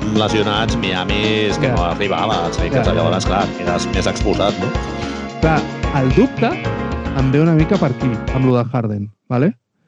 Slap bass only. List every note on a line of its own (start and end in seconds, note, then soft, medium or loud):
0.02 0.13 A#1 medium
0.29 0.40 G#1 medium
0.56 0.67 G#1 medium
0.69 0.91 A#1 loud
1.09 1.32 A#1 medium
1.51 1.73 G#1 medium
1.91 2.02 A#1 medium
2.04 2.27 A#2 medium
2.32 2.54 A1 loud
2.59 2.81 G1 medium
2.86 3.08 G#1 medium
3.26 3.48 G#1 medium
3.67 3.89 C2 medium
3.94 4.16 G#2 medium
4.35 4.46 G#1 medium
4.75 4.97 C#2 medium
5.02 5.24 C#2 loud
5.43 5.65 C#2 medium
5.83 6.06 F2 medium
6.11 6.22 C#3 medium
6.38 6.49 C#3 loud
6.52 6.63 A#2 medium
6.65 6.76 A#1 loud
6.78 6.90 C2 loud
7.06 7.17 A1 medium
7.19 7.41 A#1 medium
7.60 7.82 A#1 medium
8.01 8.23 C#2 medium
8.28 8.50 A#2 medium